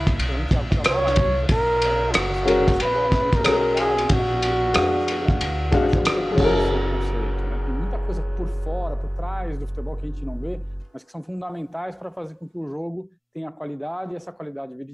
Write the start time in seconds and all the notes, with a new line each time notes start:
Already playing: C#2 E4
0.07 kick, ride
0.19 B1, ride
0.51 A#1, kick, ride
0.72 kick, ride
0.84 C2 C#5, cross-stick, hi-hat pedal, ride
1.07 cross-stick
1.16 kick, ride
1.49 B1 A#4, kick, ride
1.82 ride
2.11 F#1 F4, cross-stick, hi-hat pedal, ride
2.17 F#4
2.45 G#3 C#4 F#4 A#4, ride
2.68 kick, ride
2.80 A#1 B4, ride
3.12 kick, cross-stick, ride
3.33 A#4, kick, ride
3.43 B1 G#3 C#4 F#4 A4, cross-stick, hi-hat pedal, ride
3.53 A#4
3.77 G#4, ride
3.98 ride
4.09 A#1 F#4, kick, ride
4.42 ride
4.73 F2 G#3 D4 F#4 F5, cross-stick, hi-hat pedal, ride
5.08 ride
5.28 kick
5.41 D2, ride
5.71 A#1 G#3 D4 F#4 F5, kick, ride
5.93 kick
6.05 G1, cross-stick, hi-hat pedal, ride
6.32 G#3 C#4
6.38 F#1 F#4, kick, crash
6.44 A#4